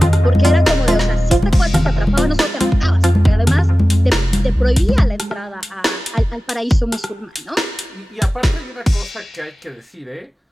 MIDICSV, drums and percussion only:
0, 0, Header, 1, 2, 480
1, 0, Start_track
1, 0, Tempo, 431655
1, 1696, Time_signature, 4, 2, 24, 8
1, 11113, End_track
2, 0, Start_track
2, 0, Title_t, "Drums"
2, 12, Note_on_c, 9, 64, 100
2, 18, Note_on_c, 9, 37, 56
2, 18, Note_on_c, 9, 42, 81
2, 124, Note_off_c, 9, 64, 0
2, 129, Note_off_c, 9, 37, 0
2, 129, Note_off_c, 9, 42, 0
2, 145, Note_on_c, 9, 37, 55
2, 145, Note_on_c, 9, 42, 38
2, 256, Note_off_c, 9, 37, 0
2, 256, Note_off_c, 9, 42, 0
2, 389, Note_on_c, 9, 63, 83
2, 497, Note_on_c, 9, 46, 66
2, 500, Note_off_c, 9, 63, 0
2, 608, Note_off_c, 9, 46, 0
2, 738, Note_on_c, 9, 38, 119
2, 850, Note_off_c, 9, 38, 0
2, 973, Note_on_c, 9, 63, 67
2, 977, Note_on_c, 9, 42, 82
2, 1084, Note_off_c, 9, 63, 0
2, 1089, Note_off_c, 9, 42, 0
2, 1105, Note_on_c, 9, 38, 40
2, 1216, Note_off_c, 9, 38, 0
2, 1457, Note_on_c, 9, 36, 58
2, 1459, Note_on_c, 9, 46, 105
2, 1568, Note_off_c, 9, 36, 0
2, 1570, Note_off_c, 9, 46, 0
2, 1584, Note_on_c, 9, 63, 99
2, 1696, Note_off_c, 9, 63, 0
2, 1697, Note_on_c, 9, 36, 123
2, 1700, Note_on_c, 9, 49, 88
2, 1808, Note_off_c, 9, 36, 0
2, 1811, Note_off_c, 9, 49, 0
2, 1931, Note_on_c, 9, 64, 101
2, 1939, Note_on_c, 9, 37, 55
2, 1939, Note_on_c, 9, 42, 81
2, 2042, Note_off_c, 9, 64, 0
2, 2050, Note_off_c, 9, 37, 0
2, 2050, Note_off_c, 9, 42, 0
2, 2069, Note_on_c, 9, 37, 52
2, 2180, Note_off_c, 9, 37, 0
2, 2303, Note_on_c, 9, 63, 85
2, 2414, Note_off_c, 9, 63, 0
2, 2419, Note_on_c, 9, 42, 84
2, 2530, Note_off_c, 9, 42, 0
2, 2658, Note_on_c, 9, 38, 115
2, 2770, Note_off_c, 9, 38, 0
2, 2895, Note_on_c, 9, 63, 66
2, 2898, Note_on_c, 9, 42, 80
2, 3006, Note_off_c, 9, 63, 0
2, 3009, Note_off_c, 9, 42, 0
2, 3025, Note_on_c, 9, 36, 60
2, 3136, Note_off_c, 9, 36, 0
2, 3378, Note_on_c, 9, 42, 82
2, 3489, Note_off_c, 9, 42, 0
2, 3502, Note_on_c, 9, 63, 80
2, 3614, Note_off_c, 9, 63, 0
2, 3616, Note_on_c, 9, 36, 120
2, 3728, Note_off_c, 9, 36, 0
2, 3858, Note_on_c, 9, 64, 89
2, 3860, Note_on_c, 9, 37, 51
2, 3860, Note_on_c, 9, 42, 81
2, 3969, Note_off_c, 9, 64, 0
2, 3972, Note_off_c, 9, 37, 0
2, 3972, Note_off_c, 9, 42, 0
2, 3986, Note_on_c, 9, 37, 48
2, 4097, Note_off_c, 9, 37, 0
2, 4220, Note_on_c, 9, 63, 85
2, 4331, Note_off_c, 9, 63, 0
2, 4338, Note_on_c, 9, 42, 84
2, 4450, Note_off_c, 9, 42, 0
2, 4577, Note_on_c, 9, 38, 118
2, 4688, Note_off_c, 9, 38, 0
2, 4812, Note_on_c, 9, 63, 70
2, 4818, Note_on_c, 9, 42, 80
2, 4923, Note_off_c, 9, 63, 0
2, 4929, Note_off_c, 9, 42, 0
2, 5297, Note_on_c, 9, 36, 61
2, 5297, Note_on_c, 9, 42, 80
2, 5408, Note_off_c, 9, 42, 0
2, 5409, Note_off_c, 9, 36, 0
2, 5433, Note_on_c, 9, 63, 97
2, 5537, Note_on_c, 9, 36, 122
2, 5544, Note_off_c, 9, 63, 0
2, 5649, Note_off_c, 9, 36, 0
2, 5778, Note_on_c, 9, 37, 49
2, 5778, Note_on_c, 9, 42, 79
2, 5889, Note_off_c, 9, 37, 0
2, 5889, Note_off_c, 9, 42, 0
2, 5906, Note_on_c, 9, 37, 50
2, 6017, Note_off_c, 9, 37, 0
2, 6259, Note_on_c, 9, 42, 80
2, 6370, Note_off_c, 9, 42, 0
2, 6498, Note_on_c, 9, 38, 127
2, 6609, Note_off_c, 9, 38, 0
2, 6740, Note_on_c, 9, 42, 78
2, 6851, Note_off_c, 9, 42, 0
2, 6866, Note_on_c, 9, 36, 62
2, 6977, Note_off_c, 9, 36, 0
2, 7219, Note_on_c, 9, 42, 81
2, 7331, Note_off_c, 9, 42, 0
2, 7459, Note_on_c, 9, 36, 125
2, 7570, Note_off_c, 9, 36, 0
2, 7699, Note_on_c, 9, 37, 48
2, 7699, Note_on_c, 9, 42, 75
2, 7810, Note_off_c, 9, 37, 0
2, 7810, Note_off_c, 9, 42, 0
2, 7827, Note_on_c, 9, 37, 51
2, 7827, Note_on_c, 9, 42, 35
2, 7938, Note_off_c, 9, 37, 0
2, 7938, Note_off_c, 9, 42, 0
2, 8180, Note_on_c, 9, 42, 74
2, 8291, Note_off_c, 9, 42, 0
2, 8418, Note_on_c, 9, 38, 119
2, 8529, Note_off_c, 9, 38, 0
2, 8660, Note_on_c, 9, 42, 77
2, 8771, Note_off_c, 9, 42, 0
2, 9137, Note_on_c, 9, 36, 57
2, 9138, Note_on_c, 9, 42, 77
2, 9248, Note_off_c, 9, 36, 0
2, 9249, Note_off_c, 9, 42, 0
2, 9375, Note_on_c, 9, 36, 107
2, 9379, Note_on_c, 9, 38, 79
2, 9487, Note_off_c, 9, 36, 0
2, 9490, Note_off_c, 9, 38, 0
2, 9855, Note_on_c, 9, 36, 108
2, 9857, Note_on_c, 9, 49, 84
2, 9966, Note_off_c, 9, 36, 0
2, 9968, Note_off_c, 9, 49, 0
2, 11113, End_track
0, 0, End_of_file